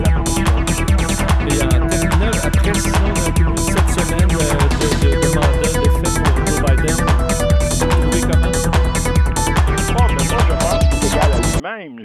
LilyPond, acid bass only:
\new Staff \with { instrumentName = "Acid bass" } { \clef bass \time 4/4 \key e \phrygian \tempo 4 = 145 e16 d16 r16 g16 r16 b16 f16 e'16 g16 e16 g16 g16 e16 b16 e16 e'16 | e16 d16 r16 g16 r16 b16 f16 e'16 g16 e16 g16 g16 e16 b16 e16 e'16 | e16 d16 r16 g16 r16 b16 f16 e'16 g16 e16 e16 d16 d16 b16 e'16 f16 | e16 e16 e16 f16 f'16 r16 g16 b16 e16 r8 e'16 f'16 d16 g16 b16 |
e16 e16 e16 f16 f'16 r16 g16 b16 e16 r8 e'16 f'16 d16 g16 b16 | e16 e16 e16 f16 f'16 r16 g16 b16 e16 r8 e'16 f'16 d16 g16 b16 | e16 e16 e16 f16 f'16 r16 g16 b16 e16 r16 g16 f'16 g16 f16 e16 e16 | }